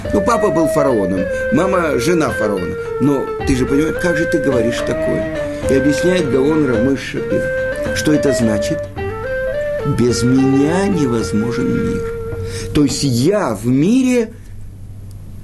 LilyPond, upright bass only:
\new Staff \with { instrumentName = "Upright bass" } { \clef bass \time 4/4 \tempo 4 = 108 d,2 d,2 | d2 d,2 | d,2 d,2 | d2 d,2 |
g,,2 r8 g,8 g,,4 | g,,2 r8 g,8 g,,4 | }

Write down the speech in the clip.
Ну, папа был фараоном, мама– жена фараона. Но ты же понимаешь, как же ты говоришь такое? И объясняет Гаон Рамыш Шапир. Что это значит? Без меня невозможен мир. То есть я в мире